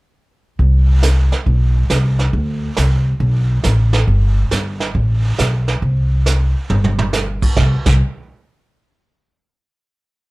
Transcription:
0.59 1.29 C2 medium
0.59 brush sweep medium
0.59 kick soft
1.03 snare medium
1.03 hi-hat pedal medium
1.32 snare soft
1.46 1.83 B1 medium
1.46 brush sweep soft
1.46 kick soft
1.90 2.27 C2 medium
1.90 snare medium
1.90 hi-hat pedal medium
2.19 snare soft
2.33 2.68 D2 medium
2.33 brush sweep soft
2.33 kick soft
2.77 3.14 C2 medium
2.77 snare medium
2.77 hi-hat pedal medium
3.20 3.57 B1 medium
3.20 brush sweep soft
3.20 kick soft
3.64 4.02 A1 medium
3.64 snare medium
3.64 hi-hat pedal medium
3.93 snare soft
4.07 4.43 G1 medium
4.07 brush sweep soft
4.07 kick soft
4.51 4.89 G1 medium
4.51 snare medium
4.51 hi-hat pedal soft
4.80 snare soft
4.95 5.32 A1 medium
4.95 brush sweep soft
4.95 kick soft
5.39 5.76 B1 medium
5.39 snare medium
5.39 hi-hat pedal soft
5.68 snare soft
5.82 6.52 C2 medium
5.82 brush sweep soft
5.82 kick soft
6.26 snare medium
6.26 hi-hat pedal medium
6.70 7.40 G1 medium
6.70 mid tom soft
6.84 mid tom medium
6.99 mid tom medium
7.13 snare soft
7.13 hi-hat pedal medium
7.42 kick medium
7.42 crash medium
7.57 7.73 C2 medium
7.57 kick medium
7.57 snare medium
7.86 8.00 C2 medium
7.86 kick medium
7.86 snare medium
7.86 crash medium

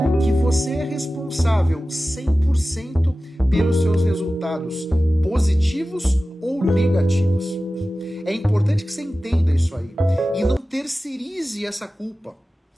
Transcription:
0.00 3.50 D3 medium
0.00 3.51 C4 medium
0.00 0.26 C#5 medium
0.00 0.25 F#5 medium
0.04 0.58 D2 loud
0.04 3.53 E4 medium
0.04 0.13 F#4 medium
0.14 3.57 G4 medium
0.75 0.82 E2 soft
1.39 1.72 E2 medium
2.07 2.14 D2 soft
2.27 2.61 D2 medium
2.71 2.80 E2 soft
2.95 3.10 E2 medium
3.40 3.54 C2 medium
3.53 6.60 F3 medium
3.53 6.61 D#4 medium
3.58 4.12 F2 loud
3.58 6.62 G4 medium
3.58 6.64 A#4 medium
4.27 4.35 D#2 soft
4.92 5.25 D#2 medium
5.35 5.69 D2 loud
6.04 6.19 C2 medium
6.61 10.12 F#3 medium
6.61 10.14 E4 medium
6.67 7.36 F#2 medium
6.67 9.71 G#4 medium
6.67 9.73 B4 medium
7.81 7.88 G#2 soft
8.45 8.78 G#2 medium
9.13 9.20 E2 soft
9.32 9.66 E2 medium
9.77 9.86 F#2 soft
9.98 10.15 F#2 medium
9.98 10.18 B4 medium
9.98 10.17 E5 medium
10.18 10.42 G#4 medium
10.18 10.41 C#5 medium
10.42 10.57 C#2 medium
10.42 10.57 F#4 soft
10.42 10.57 B4 medium

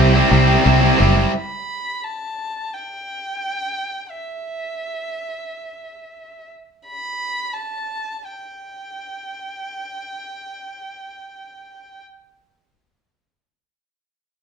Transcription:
0.00 0.21 C2 loud
0.00 0.13 C3 medium
0.00 0.14 G3 medium
0.00 0.14 C4 medium
0.00 0.12 E4 medium
0.00 0.66 G5 loud
0.13 0.30 G3 medium
0.13 0.31 C4 medium
0.13 0.31 E4 medium
0.30 0.56 C2 medium
0.30 0.63 C3 medium
0.30 0.64 G3 medium
0.30 0.64 C4 medium
0.30 0.65 E4 medium
0.64 0.91 C2 medium
0.64 0.98 C3 medium
0.64 0.82 G3 loud
0.64 0.81 C4 loud
0.64 0.80 E4 loud
0.81 0.98 G3 medium
0.81 0.99 C4 medium
0.81 0.99 E4 medium
0.99 1.25 F#1 loud
0.99 1.32 C3 medium
0.99 1.16 G3 medium
0.99 1.15 C4 medium
0.99 1.15 E4 medium
1.16 1.32 G3 medium
1.16 1.32 C4 medium
1.16 1.31 E4 medium
1.37 2.05 B5 medium
2.04 2.75 A5 medium
2.73 4.11 G5 medium
4.10 6.51 E5 soft
6.87 7.55 B5 medium
7.53 8.26 A5 medium
8.24 12.01 G5 soft

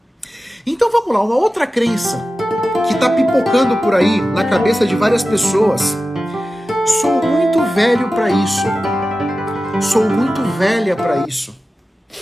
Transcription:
1.86 2.92 F3 medium
2.04 3.46 G4 medium
2.39 2.49 A4 medium
2.39 2.57 A4 medium
2.51 2.62 A4 medium
2.58 3.90 A4 medium
2.63 2.74 A4 medium
2.75 3.64 C4 medium
2.75 2.92 F4 medium
2.93 4.06 F3 medium
2.93 3.28 E4 medium
3.28 3.46 F4 medium
3.28 3.39 F4 medium
3.39 3.45 A4 medium
3.46 4.98 F4 medium
3.46 3.80 G4 medium
3.64 4.60 C4 medium
3.64 4.72 B4 medium
3.83 3.88 F4 medium
4.00 6.20 G2 medium
4.00 4.37 D4 medium
4.18 5.50 A4 medium
4.37 4.55 C4 medium
4.54 5.86 B3 medium
4.54 5.26 B3 medium
4.72 5.86 B4 medium
4.90 5.79 D3 medium
5.07 5.61 G4 medium
5.26 5.58 A3 medium
5.26 6.22 E5 medium
5.43 5.85 G3 medium
5.62 6.33 G4 medium
5.80 6.20 D3 medium
5.80 6.99 C5 medium
6.16 7.22 F3 medium
6.34 7.75 G4 medium
6.69 7.04 A4 medium
6.69 6.87 A4 medium
6.88 8.20 A4 medium
7.04 7.95 C4 medium
7.04 7.22 F4 medium
7.22 8.35 F3 medium
7.22 7.57 E4 medium
7.58 7.63 F4 medium
7.58 7.77 F4 medium
7.76 8.81 F4 medium
7.76 8.11 G4 medium
7.95 8.90 C4 medium
7.95 8.99 B4 medium
8.12 8.29 F4 medium
8.29 10.49 G2 medium
8.29 8.64 G4 medium
8.57 9.51 G5 medium
8.65 8.70 A4 medium
8.65 9.17 F5 medium
8.75 9.10 E5 medium
8.83 9.35 B3 medium
8.83 9.87 G4 medium
8.83 9.02 D5 medium
8.93 9.28 C5 medium
9.02 9.20 D5 medium
9.11 10.06 E5 medium
9.20 10.08 D3 medium
9.20 10.31 D5 medium
9.29 9.61 C5 medium
9.38 9.55 B4 medium
9.47 9.82 A4 medium
9.55 9.73 B4 medium
9.64 10.83 C5 medium
9.73 10.14 G3 medium
9.73 10.96 B4 medium
9.83 10.97 A4 medium
9.91 10.09 G4 medium
10.00 10.17 F4 medium
10.09 10.49 D3 medium
10.09 10.62 G4 medium
10.17 11.25 F4 medium
10.27 10.50 E4 medium
10.35 11.25 D4 medium
10.44 11.25 F3 medium
10.62 11.25 G4 medium
10.98 11.25 F4 medium
10.98 11.16 A4 medium
11.16 11.25 A4 medium

